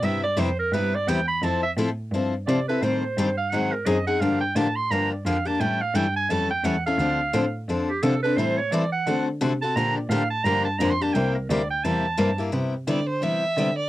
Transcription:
X:1
M:4/4
L:1/16
Q:"Swing" 1/4=173
K:C
V:1 name="Clarinet"
e2 d2 c2 _B2 =B2 d2 g2 b2 | [K:F] a2 e2 z8 d2 =B2 | c6 f2 _g2 B2 _e2 g2 | f2 g2 a2 c'2 b2 d2 f2 a2 |
g2 f2 g2 _a2 =a2 g2 _g2 f2- | f8 z2 G2 A2 =B2 | c2 _d2 =d2 _g4 z4 a2 | b2 d2 f2 a2 b2 a2 (3b2 c'2 a2 |
g2 B2 d2 g2 a6- a z | [K:C] z16 |]
V:2 name="Violin"
z16 | [K:F] z16 | z16 | z16 |
z16 | z16 | z16 | z16 |
z16 | [K:C] z4 d2 c2 e6 d2 |]
V:3 name="Steel-string acoustic guitar"
[C,G,B,EG]2 z2 [C,G,B,EG] z3 [C,G,B,EG]2 z2 [C,G,B,EG] z3 | [K:F] [F,CEA]2 z2 [F,CEA] z3 [F,CEA]2 z2 [F,CEA] z [CEA]2 | [_E,G,CGA]2 z2 [E,G,CGA] z3 [E,_G,C_E_A]2 z2 [E,G,CEA] z [CEA]2 | [D,F,B,DG]2 z2 [D,F,B,DG] z3 [D,F,B,DG]2 z2 [D,F,B,DG] z [B,DG]2 |
[E,G,^CEA]2 z2 [E,G,CEA] z3 [E,G,CEA]2 z2 [E,G,CEA] z [CEA]2 | [D,F,CDA]2 z2 [D,F,CDA] z3 [D,F,CDA]2 z2 [D,F,CDA] z [CDA]2 | [E,G,CEA]2 z2 [E,G,CEA] z3 [D,A,C^FA]2 z2 [D,A,CFA] z [CFA]2 | [D,F,B,DG]2 z2 [D,F,B,DG] z3 [D,F,B,DG]2 z2 [D,F,B,DG] z [B,DG]2 |
[C,G,B,EG]2 z2 [C,G,B,EG] z3 [C,G,B,EG]2 z2 [C,G,B,EG] z [B,EG]2 | [K:C] [C,G,B,EG]2 z2 [C,G,B,EG] z3 [C,G,B,EG]2 z2 [C,G,B,EG] z3 |]
V:4 name="Cello" clef=bass
G,,4 F,,4 G,,4 E,,4 | [K:F] F,,4 A,,4 G,,4 C,2 C,2 | A,,4 G,,4 _A,,4 _G,,4 | G,,4 A,,4 G,,4 F,,4 |
A,,4 G,,4 F,,4 E,,4 | D,,4 A,,4 F,,4 C,4 | A,,4 E,4 D,4 C,4 | B,,4 A,,4 G,,4 F,,4 |
C,,4 D,,4 E,,4 G,,4 | [K:C] C,4 D,4 E,4 D,4 |]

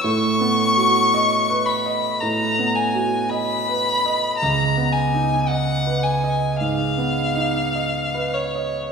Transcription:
X:1
M:4/4
L:1/8
Q:1/4=55
K:C#dor
V:1 name="Violin"
c'3 b a g b2 | a g f g ^e3 c |]
V:2 name="Grand piano"
(3=A,, B, F (3d B d (3A,, B, F (3d B d | (3C,, B, D (3d B d (3G,, B, D (3d B d |]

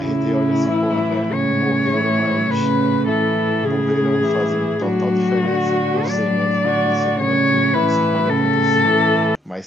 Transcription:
X:1
M:4/4
L:1/8
Q:1/4=52
K:A
V:1 name="Cello"
E2 c2 B A G2 | F2 d2 c B A2 |]
V:2 name="Cello"
C E C E C E C E | D F D F C E C E |]
V:3 name="Cello" clef=bass
C, E, C, E, C, E, C, E, | F, D, F, D, C, E, C, E, |]
V:4 name="Cello" clef=bass
A,,8 | A,,8 |]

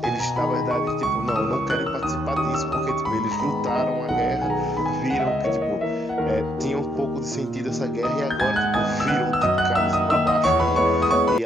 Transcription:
X:1
M:3/4
L:1/16
Q:1/4=174
K:G#m
V:1 name="Grand piano"
g2 a2 b4 c'2 d'2 | c'3 e' d'2 c'2 f'2 e'2 | d'3 c' d'2 e'2 d'2 c'2 | b3 a b3 a d4 |
f4 g a3 b g3 | f e d2 c2 d2 e3 f | A12- | A8 [dad']3 =g' |
[gg']2 [ff']2 [gd'g']3 e' [ff']3 e' | [dd']2 [ff']2 [ee']2 [dd']2 [ee']2 [dd']2 | [cc']2 [Bb]2 [cc']3 d' [cc']2 [Bb]2 |]
V:2 name="Grand piano"
B,,4 [D,DG]4 [D,DG]4 | C,,4 [E,CA]4 [E,CA]4 | D,,4 [D,C=G]4 [D,CG]4 | G,,4 [D,B,G]4 [D,B,G]4 |
B,,,4 [D,B,G]4 [D,B,G]4 | C,,4 [E,A,A]4 [E,A,A]4 | D,,4 [D,A,=G]4 [D,A,G]4 | A,,4 [D,A,=G]4 [D,A,G]4 |
G,,4 [D,B,D]4 [D,B,D]4 | F,,4 [D,A,D]4 [D,A,D]4 | E,,4 [G,B,E]4 [G,B,E]4 |]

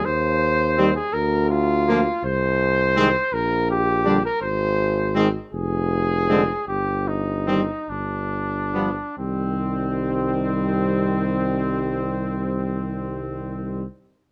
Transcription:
X:1
M:6/8
L:1/16
Q:3/8=51
K:Cm
V:1 name="Cornet"
c4- c A B2 F4 | c6 B2 G3 B | c4 z2 A6 | G2 E4 D6 |
C12- | C12 |]
V:2 name="Trumpet"
z4 C z4 z B, z | z4 C z4 z D z | z4 C z4 z C z | z4 C z4 z =B, z |
C12- | C12 |]
V:3 name="French horn" clef=bass
z4 G, z4 z B, z | z4 A, z4 z G, z | z4 A, z4 z A, z | z4 G, z4 z G, z |
G,12- | G,12 |]
V:4 name="Trombone" clef=bass
z4 E, z4 z F, z | z4 E, z4 z D, z | z4 E, z4 z D, z | z4 E, z4 z F, z |
E,12- | E,12 |]
V:5 name="Bass trombone" clef=bass
E,,6 D,,6 | C,,6 B,,,6 | A,,,6 F,,,6 | G,,,6 G,,,6 |
C,,12- | C,,12 |]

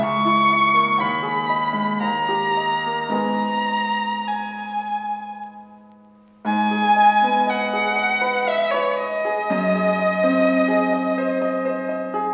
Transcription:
X:1
M:3/4
L:1/16
Q:1/4=60
K:G#m
V:1 name="Violin"
c'4 b4 a4 | a4 g4 z4 | g4 f4 e c d2- | d8- d2 z2 |]
V:2 name="Grand piano"
C,, E e A, D,, G d G, D,, =G d A, | [G,,B,Gd]12 | G,, G d B, d G d B d B d G | F,, G d ^B, d G d ^B d B d G |]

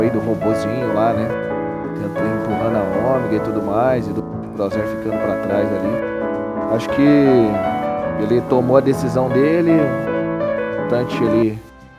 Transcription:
X:1
M:3/4
L:1/16
Q:1/4=159
K:A
V:1 name="Grand piano"
c4 e c3 B c3 | d c B8- B2 | c4 f d B2 c2 B2 | A8 z4 |
c4 e c3 B c3 | d c B8- B2 | c2 e2 f3 e f2 d2 | c8- c2 z2 |
c4 e c3 B c3 | d c B8 d2 |]
V:2 name="Grand piano"
A,,,4 [E,CA]4 [E,CA]4 | A,,,4 [E,DG]4 [E,DG]4 | [C,,E,EA]4 [D,,F,DF]4 [E,,G,DE]4 | [A,,CE]4 E,,4 A,,,4 |
A,,4 [A,CE]4 [A,CE]4 | A,,4 [G,DE]4 [G,DE]4 | C,,4 [A,CE]4 [D,,F,B,D]4 | E,,4 [E,A,C]4 [E,,E,G,E]4 |
A,,4 [E,A,E]4 [E,A,E]4 | A,,4 [E,G,D]4 [E,G,D]4 |]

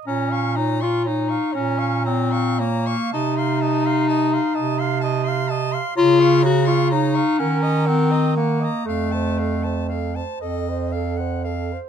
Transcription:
X:1
M:6/8
L:1/16
Q:3/8=40
K:Bbm
V:1 name="Soprano saxophone"
b d' b d' b d' b d' b d' b d' | =a c' a c' a c' a c' a c' a c' | b d' b d' b d' g b g b g b | f =a f a f a e2 f g f2 |]
V:2 name="Alto saxophone"
d f d f d f d f d f d f | e f e f e f e f e f e f | d f d f d f B e B e B e | =A c A c A c A c A c A c |]
V:3 name="Clarinet"
D2 E F E2 D2 C2 B,2 | E8- E2 z2 | F2 G F E2 D2 C2 B,2 | =A,6 z6 |]
V:4 name="Bass clarinet" clef=bass
B,,6 B,,6 | C,6 C,6 | D,6 E,6 | F,,6 F,,6 |]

